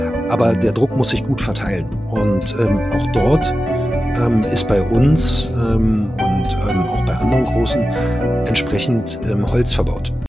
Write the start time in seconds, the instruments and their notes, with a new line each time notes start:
Already playing: upright piano A3 B3 D4 F#4 B4 D5
0.13 upright bass E2, upright piano D4 D5
0.40 upright bass F#2, tambourine
0.64 upright bass A1
0.90 upright piano A3 C4 E4
1.15 upright bass A1
1.40 upright bass A1, tambourine
1.66 upright bass A1
1.92 upright bass A1
2.16 upright bass A1, upright piano C4 C5
2.41 upright bass A1, tambourine
2.66 upright bass F#1, upright piano D4 D5
2.91 upright bass E1, upright piano D4 D5
3.16 upright bass E1, upright piano F#4 F#5
3.41 upright bass E1, upright piano F#4 F#5, tambourine
3.66 upright bass E1, upright piano G3 D4 E4 F#4 E5
3.91 upright bass E1, upright piano D4 D5
4.19 upright bass E1
4.43 upright bass F#1, upright piano B3 B4, tambourine
4.69 upright bass F#1
4.94 upright bass E1, upright piano G3 B3 C4
5.19 upright bass E1
5.44 upright bass E1, tambourine
5.69 upright bass E1
5.95 upright bass E1
6.19 upright bass E1, upright piano G3 B3 C4 G4 G5
6.44 upright bass F#1, tambourine
6.69 upright bass A1, upright piano F#4 F#5
6.95 upright bass B1
7.20 upright bass B1, upright piano F#3 A3 D4
7.32 upright piano E4 E5
7.45 upright bass B1, tambourine
7.70 upright bass B1, upright piano D4 D5
7.95 upright bass B1, upright piano B3 B4
8.21 upright bass B1, upright piano F#3 A3 B3 D4 B4
8.46 upright bass D2, tambourine
8.71 upright bass E2, upright piano E3 G3 C4
9.22 upright bass E1
9.47 upright bass E1, tambourine
9.71 upright bass E1
9.97 upright bass E1
10.22 upright bass E1